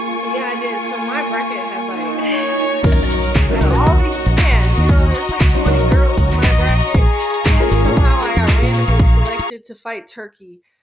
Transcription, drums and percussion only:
2.84 kick loud
2.84 closed hi-hat medium
2.84 crash loud
2.84 shaker soft
3.10 open hi-hat loud
3.10 shaker medium
3.24 closed hi-hat medium
3.24 shaker soft
3.35 kick loud
3.35 clap loud
3.35 closed hi-hat medium
3.35 shaker soft
3.61 open hi-hat loud
3.61 shaker medium
3.75 closed hi-hat medium
3.75 shaker soft
3.87 kick loud
3.87 closed hi-hat medium
3.87 shaker soft
4.12 open hi-hat loud
4.12 shaker medium
4.26 closed hi-hat medium
4.26 shaker soft
4.38 kick loud
4.38 clap loud
4.38 closed hi-hat medium
4.38 shaker soft
4.63 open hi-hat loud
4.63 shaker medium
4.78 closed hi-hat medium
4.78 shaker soft
4.89 kick loud
4.89 closed hi-hat medium
4.89 shaker soft
5.15 open hi-hat loud
5.15 shaker medium
5.29 closed hi-hat medium
5.29 shaker soft
5.40 kick loud
5.40 clap loud
5.40 closed hi-hat medium
5.40 shaker soft
5.66 open hi-hat loud
5.66 shaker medium
5.80 closed hi-hat medium
5.80 shaker soft
5.92 kick loud
5.92 closed hi-hat medium
5.92 shaker soft
6.17 kick medium
6.17 open hi-hat loud
6.17 shaker medium
6.32 clap soft
6.32 closed hi-hat medium
6.32 shaker soft
6.43 kick loud
6.43 clap loud
6.43 closed hi-hat medium
6.43 shaker soft
6.69 open hi-hat loud
6.69 shaker medium
6.83 closed hi-hat medium
6.83 shaker soft
6.94 kick loud
6.94 closed hi-hat medium
6.94 shaker soft
7.20 open hi-hat loud
7.20 shaker medium
7.34 closed hi-hat medium
7.34 shaker soft
7.46 kick loud
7.46 clap loud
7.46 closed hi-hat medium
7.46 shaker soft
7.71 open hi-hat loud
7.71 shaker medium
7.85 closed hi-hat medium
7.85 shaker soft
7.97 kick loud
7.97 closed hi-hat medium
7.97 shaker soft
8.22 open hi-hat loud
8.22 shaker medium
8.36 closed hi-hat medium
8.36 shaker soft
8.48 kick loud
8.48 clap loud
8.48 closed hi-hat medium
8.48 shaker soft
8.74 open hi-hat loud
8.74 shaker medium
8.88 closed hi-hat medium
8.88 shaker soft
8.99 kick loud
8.99 closed hi-hat soft
8.99 shaker soft
9.25 open hi-hat loud
9.25 shaker medium
9.39 closed hi-hat medium
9.39 shaker soft

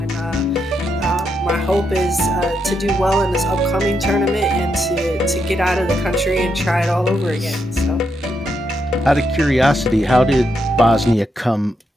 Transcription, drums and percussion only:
0.09 cowbell medium
0.09 short guiro medium
0.33 cowbell medium
0.33 short guiro medium
0.56 cowbell loud
0.56 long guiro medium
0.80 cowbell medium
1.02 cowbell medium
1.02 short guiro medium
1.25 cowbell medium
1.25 short guiro medium
1.49 cowbell loud
1.49 long guiro medium
1.95 cowbell medium
1.95 short guiro medium
1.95 claves medium
2.18 cowbell medium
2.18 short guiro medium
2.42 cowbell loud
2.42 long guiro medium
2.88 cowbell medium
2.88 short guiro medium
2.88 claves medium
3.11 cowbell medium
3.11 short guiro medium
3.34 cowbell loud
3.34 long guiro medium
3.34 claves medium
3.80 cowbell medium
3.80 short guiro medium
4.03 cowbell medium
4.03 short guiro medium
4.03 claves medium
4.27 cowbell loud
4.27 long guiro medium
4.51 cowbell medium
4.74 cowbell medium
4.74 short guiro medium
4.97 cowbell medium
4.97 short guiro medium
4.97 claves medium
5.20 cowbell loud
5.20 long guiro medium
5.67 cowbell medium
5.67 short guiro medium
5.67 claves medium
5.90 cowbell medium
5.90 short guiro medium
6.13 cowbell loud
6.13 long guiro medium
6.60 cowbell medium
6.60 short guiro medium
6.60 claves medium
6.82 cowbell medium
6.82 short guiro medium
7.06 cowbell loud
7.06 long guiro medium
7.06 claves medium
7.53 cowbell medium
7.53 short guiro medium
7.76 cowbell medium
7.76 short guiro medium
7.76 claves medium
8.00 cowbell loud
8.00 long guiro medium
8.24 cowbell medium
8.46 cowbell medium
8.46 short guiro medium
8.69 cowbell medium
8.69 short guiro medium
8.69 claves medium
8.93 cowbell loud
8.93 long guiro medium
9.39 cowbell medium
9.39 short guiro medium
9.39 claves medium
9.62 cowbell medium
9.62 short guiro medium
9.86 cowbell loud
9.86 long guiro medium
10.32 cowbell medium
10.32 short guiro medium
10.32 claves medium
10.55 cowbell medium
10.55 short guiro medium
10.79 cowbell loud
10.79 long guiro medium
10.79 claves medium

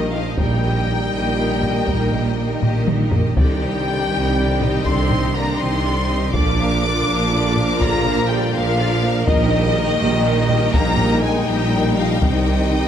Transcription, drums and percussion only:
0.38 taiko medium
1.63 taiko low-mid soft
1.88 taiko medium
2.13 taiko low-mid soft
2.62 taiko low-mid medium
2.88 taiko mid medium
3.12 taiko low medium
3.37 taiko medium
4.61 taiko low-mid soft
4.85 taiko medium
5.10 taiko low-mid soft
6.34 taiko loud
7.57 taiko low-mid medium
7.81 taiko medium
8.06 taiko low-mid medium
9.27 taiko loud
10.50 taiko low-mid medium
10.74 taiko medium
10.98 taiko low-mid medium
12.22 taiko medium

